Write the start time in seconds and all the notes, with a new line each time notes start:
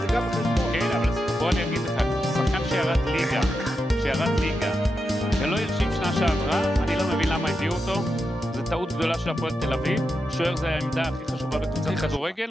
Already playing: A#3 D5
0.09 A#1 F3 A#3 D4 F4 D5, kick, closed hi-hat
0.21 A#4, closed hi-hat
0.33 A#2 A#3, open hi-hat, high tom
0.45 A#2 A#3 F4, closed hi-hat, high tom
0.57 A#1 D4, kick, snare, closed hi-hat
0.69 D5
0.80 A#2 A#3 D4 F4 G#4 D5, open hi-hat
0.92 A#2 D5, closed hi-hat
1.04 A#1 A#3, kick, closed hi-hat
1.16 G#4 A#4
1.28 A#2 A#3, open hi-hat
1.40 A#2 A#3, closed hi-hat
1.52 A#1 D4, kick, snare, closed hi-hat
1.64 D5, high tom
1.76 A#2 F4, open hi-hat
1.87 A#2 D5, closed hi-hat
1.99 C2 D#3 G3 C4 D4 D#4 G4 D5, kick, closed hi-hat, high tom
2.11 G4, closed hi-hat
2.23 C3 C4, open hi-hat, high tom
2.35 C3 C4 G4, closed hi-hat, high tom
2.47 C2 D4, kick, snare, closed hi-hat
2.59 C5
2.71 C3 G3 D4 D#4 A#4 C5, open hi-hat
2.83 C3 C5, closed hi-hat
2.95 C2 C4, kick, closed hi-hat
3.07 G4 A#4
3.18 C3 C4, open hi-hat
3.30 C3 C4, closed hi-hat
3.42 C2 D4, kick, snare, closed hi-hat
3.54 C5
3.66 C3 D#4, open hi-hat
3.78 C3 C5, closed hi-hat
3.90 G#1 G#3 A#3 D#4 A#4, kick, closed hi-hat
4.02 A#4, closed hi-hat
4.14 G#2 A#3, open hi-hat, high tom
4.26 G#2 A#3 A#4, closed hi-hat, high tom
4.38 G#1 D#4, kick, snare, closed hi-hat
4.50 D#5
4.61 G#2 G#3 A#3 D#4 G#4 A#4 D#5, open hi-hat
4.73 G#2 D#5, closed hi-hat
4.85 G#1 A#3, kick, closed hi-hat
4.97 A#4 D#5
5.09 G#2 A#3, open hi-hat
5.21 G#2 A#3, closed hi-hat
5.32 G#1 D#4, kick, snare, closed hi-hat
5.45 D#5, high tom
5.57 G#2 G#4, open hi-hat
5.68 G#2 D#5, closed hi-hat
5.80 G1 G3 A#3 D4 G4 C5, kick, closed hi-hat, high tom
5.92 A#4, closed hi-hat
6.04 G2 A#3, open hi-hat, high tom
6.16 G2 A#3 G4, closed hi-hat, high tom
6.28 G1 D4, kick, snare, closed hi-hat
6.40 D5, closed hi-hat
6.52 G2 G3 A#3 D4 G4 A#4, snare, open hi-hat
6.64 G2 D5, closed hi-hat
6.76 G1 A#3, kick, closed hi-hat
6.88 D4 A#4, open hi-hat
6.99 G2 A#3, open hi-hat
7.11 G2 G3 A#3 D4 A#4, closed hi-hat
7.23 G1 D4, kick, snare, closed hi-hat, high tom
7.35 D5, closed hi-hat, high tom
7.47 G2 G3 A#3 D4 G4 A#4, open hi-hat
7.59 G2 D5, closed hi-hat, mid tom
7.71 A#1 F3 A#3 D4 A#4 D5, closed hi-hat, crash
7.83 A#4, closed hi-hat
7.95 A#2 A#3, closed hi-hat, high tom
8.07 A#2 A#3, closed hi-hat, high tom
8.19 A#1 D4, closed hi-hat
8.30 D5
8.42 A#2 F4, closed hi-hat
8.54 A#2 D5, closed hi-hat
8.66 A#1 A#3, closed hi-hat
8.78 A#4
8.90 A#2 A#3, closed hi-hat
9.02 A#2 A#3, closed hi-hat
9.14 A#1 D4, closed hi-hat
9.26 D5, high tom
9.37 A#2 F4, closed hi-hat
9.49 A#2 D5, closed hi-hat
9.61 C2 D#3 G3 C4 D4 D#4 C5, closed hi-hat, high tom
9.73 G4, closed hi-hat
9.85 C3 C4, closed hi-hat, high tom
9.97 C3 C4, closed hi-hat, high tom
10.09 C2, closed hi-hat
10.21 C5
10.33 C3 D#4, closed hi-hat
10.45 C3 C5, closed hi-hat
10.57 C2 C4, closed hi-hat
10.69 G4
10.81 C3 C4, closed hi-hat
10.92 C3 C4, closed hi-hat
11.04 C2 D4, closed hi-hat
11.16 C5
11.28 C3 D#4, closed hi-hat
11.40 C3 C5, closed hi-hat
11.52 G#1 G#3 A#3 D#4 G#4 D#5, closed hi-hat
11.64 A#4, closed hi-hat
11.76 G#2 A#3, closed hi-hat, high tom
11.88 G#2 A#3, closed hi-hat, high tom
11.99 G#1 D#4, closed hi-hat
12.11 D#5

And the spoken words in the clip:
זה גם בחשבון. כן, אבל בוא אני אגיד לך, שחקן שירד ליגה, שירד ליגה, ולא הרשים שנה שעברה, אני לא מבין למה הביאו אותו. זו טעות גדולה של הפועל תל אביב. שוער זה העמדה הכי חשובה בקבוצת הכי כדורגל.